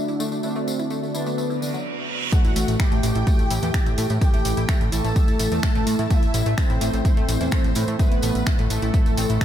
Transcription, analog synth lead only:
Already playing: D4
0.43 C4
1.14 B3
2.32 F#4
2.80 G4
4.21 G4
4.92 A4
6.10 E4
6.58 C4
7.99 B3
8.70 A3

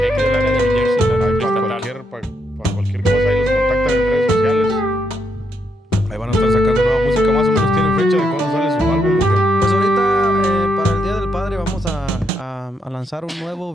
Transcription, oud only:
Already playing: B4
0.19 C5
0.26 C5
0.34 C5
0.40 C5
0.47 C5
0.54 C5
0.62 C5
0.70 C5
0.78 C5
0.85 C5
0.99 A4
1.40 G4
3.06 B4
3.46 C5
3.88 B4
4.29 A4
4.64 A4
4.70 G4
6.35 A4
6.76 B4
7.16 A4
7.56 G4
7.99 F#4
8.19 E4
8.39 D4
8.81 E4
9.21 G4
9.30 A4
9.36 G4

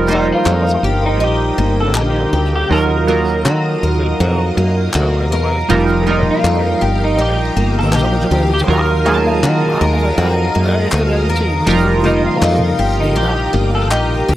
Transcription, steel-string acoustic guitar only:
Already playing: F3 D#4
0.08 A#3
0.46 D#4
0.84 G4
1.20 D#4
1.58 A#3
1.95 D#4
2.33 G4
3.08 A#3
3.46 F#4
3.83 A#4
4.20 F#4
4.57 A#3
4.95 F#4
5.32 A#4
5.70 F3
6.07 A#3
6.44 D#4
6.81 G4
7.19 D#4
7.57 A#3
7.94 D#4
8.31 G4
9.06 A#3
9.43 F#4
9.81 A#4
10.18 F#4
10.55 A#3
10.92 F#4
11.29 A#4
11.67 F3
12.04 A#3
12.41 D#4
12.79 G4
13.16 D#4
13.53 A#3
13.91 D#4
14.28 G4

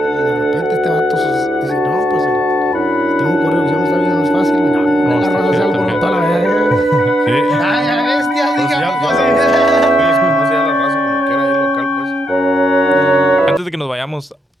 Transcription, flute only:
Already playing: A5
0.63 F#5
1.69 F#5
2.73 B5
3.25 A5
4.84 A5
5.89 B5
9.08 C#6
12.28 A#5
13.39 B5

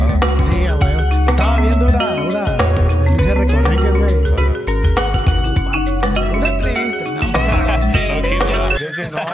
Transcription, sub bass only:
Already playing: C#2
0.81 C#2
2.59 E2
3.19 C#2
4.37 C#2
4.67 G#1
5.56 F#1
7.34 A#1
7.94 F#1

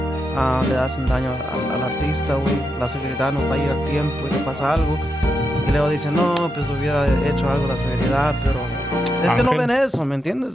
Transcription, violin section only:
Already playing: F5 F6
0.16 D#5 D#6
0.61 F5 F6
1.06 G4 G5
2.45 F5 F6
2.92 G4 G5
3.38 F5 F6
3.85 D#5 D#6
4.30 F5 F6
4.76 G4 G5
6.14 F5 F6
6.60 G4 G5
7.07 F5 F6
7.54 D#5 D#6
8.00 F5 F6
8.46 G4 G5

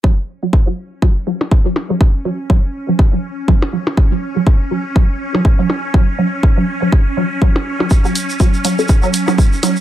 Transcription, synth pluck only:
0.04 F#3
0.43 F#3
0.67 F#3
1.02 F#3
1.27 F#3
1.66 F#3
1.90 F#3
2.25 F#3
2.50 F#3
2.89 F#3
3.13 F#3
3.48 F#3
3.73 F#3
4.12 F#3
4.36 F#3
4.71 F#3
4.96 F#3
5.34 F#3
5.59 F#3
5.94 F#3
6.19 F#3
6.57 F#3
6.82 F#3
7.17 F#3
7.42 F#3
7.80 F#3
8.05 F#3
8.40 F#3
8.65 F#3
9.03 F#3
9.28 F#3
9.63 F#3

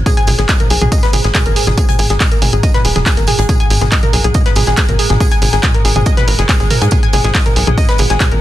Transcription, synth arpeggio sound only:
0.06 G#4
0.17 G#5
0.28 G#4
0.39 G#4
0.49 D#5
0.60 A#4
0.70 G#4
0.81 G#4
0.92 D#5
1.03 B4
1.13 G#4
1.24 G#4
1.35 G#4
1.46 A#4
1.56 G#4
1.67 G#4
1.78 G#4
1.89 G#5
1.99 G#4
2.10 G#4
2.20 D#5
2.31 A#4
2.42 G#4
2.53 G#4
2.63 D#5
2.74 B4
2.85 G#4
2.96 G#4
3.06 G#4
3.17 A#4
3.28 G#4
3.39 G#4
3.49 G#4
3.60 G#5
3.70 G#4
3.82 G#4
3.92 D#5
4.03 A#4
4.13 G#4
4.24 G#4
4.35 D#5
4.46 B4
4.56 G#4
4.67 G#4
4.78 G#4
4.89 A#4
4.99 G#4
5.10 G#4
5.20 G#4
5.32 G#5
5.42 G#4
5.53 G#4
5.63 D#5
5.74 A#4
5.85 G#4
5.96 G#4
6.06 D#5
6.17 B4
6.28 A#4
6.39 G#4
6.49 G#4
6.60 G#4
6.71 A#4
6.82 G#4
6.92 G#4
7.03 G#5
7.13 G#4
7.24 G#4
7.35 D#5
7.46 A#4
7.56 G#4
7.67 G#4
7.78 D#5
7.89 B4
7.99 G#4
8.10 G#4
8.20 G#4
8.32 A#4

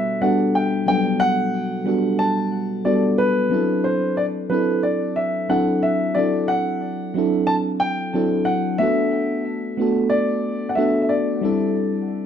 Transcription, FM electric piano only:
Already playing: B2 G3 B3 D4 F#4 A4
0.21 G3 B3 D4 F#4 A4
0.86 F#3 G3 B3 D4 A4
1.84 G3 B3 D4 F#4
1.88 A4
2.85 G3 B3 D4 F#4 A4
3.50 F#3 C4 D4 E4 A4
4.50 F#3 C4 D4 E4 A4
5.49 F#3 C4 D4 E4 A4
6.15 F#3 C4 D4 E4 A4
7.14 F#3 C4 D4 E4 A4
8.14 F#3 C4 D4 E4 A4
8.79 A3 B3 D4 F#4
8.83 A4
9.77 A3 B3 D4 F#4
9.82 A4
10.77 A3 B3 D4 F#4 A4
11.41 G3 C4 D4 E4 A4

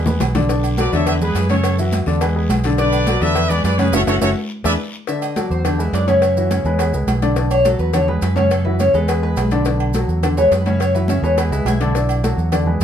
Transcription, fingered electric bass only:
Already playing: E2
0.20 B1
0.92 E2
1.35 F#2
2.07 E2
2.49 B1
3.21 E2
3.64 F#2
3.93 F#1
4.07 F#1
4.22 F#1
4.64 E2
5.50 E2
5.93 F#2
6.64 E2
6.93 C#2
7.07 B1
7.79 E2
8.22 F#2
8.94 E2
9.37 B1
10.08 E2
10.51 F#2
11.22 E2
11.51 C#2
11.65 B1
12.37 E2
12.80 F#2

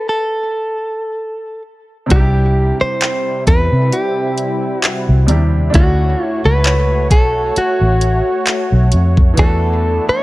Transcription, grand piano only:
2.06 C3 G3
2.11 D4 D#4
2.15 G4
2.20 E4
5.27 C3 G3 D4 E4
5.31 G4
5.70 A3 D4
5.75 C#4 E4
5.79 F#4
9.34 E3 B3
9.38 D4 F#4
9.43 A3

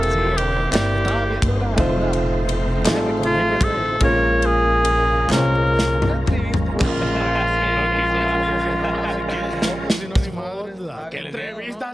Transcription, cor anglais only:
0.01 A4
0.37 G4
0.72 G4
3.25 F4
3.64 A4
4.04 C#5
4.46 G#4
5.32 A#4
6.81 F4

